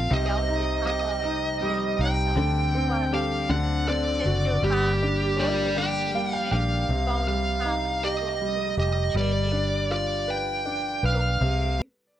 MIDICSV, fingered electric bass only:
0, 0, Header, 1, 2, 480
1, 0, Start_track
1, 0, Key_signature, -2, "minor"
1, 0, Tempo, 752823
1, 69, Time_signature, 6, 3, 24, 8
1, 7535, End_track
2, 0, Start_track
2, 0, Title_t, "Fingered electric bass"
2, 0, Program_c, 0, 33
2, 70, Note_on_c, 0, 36, 100
2, 1245, Note_off_c, 0, 36, 0
2, 1270, Note_on_c, 0, 36, 86
2, 1496, Note_off_c, 0, 36, 0
2, 1505, Note_on_c, 0, 38, 107
2, 2203, Note_off_c, 0, 38, 0
2, 2229, Note_on_c, 0, 38, 90
2, 2685, Note_off_c, 0, 38, 0
2, 2713, Note_on_c, 0, 30, 86
2, 2938, Note_off_c, 0, 30, 0
2, 2949, Note_on_c, 0, 31, 100
2, 4125, Note_off_c, 0, 31, 0
2, 4154, Note_on_c, 0, 34, 78
2, 4378, Note_off_c, 0, 34, 0
2, 4393, Note_on_c, 0, 36, 84
2, 5566, Note_off_c, 0, 36, 0
2, 5593, Note_on_c, 0, 29, 83
2, 5817, Note_off_c, 0, 29, 0
2, 5830, Note_on_c, 0, 31, 94
2, 7004, Note_off_c, 0, 31, 0
2, 7032, Note_on_c, 0, 35, 83
2, 7256, Note_off_c, 0, 35, 0
2, 7274, Note_on_c, 0, 36, 97
2, 7535, Note_off_c, 0, 36, 0
2, 7535, End_track
0, 0, End_of_file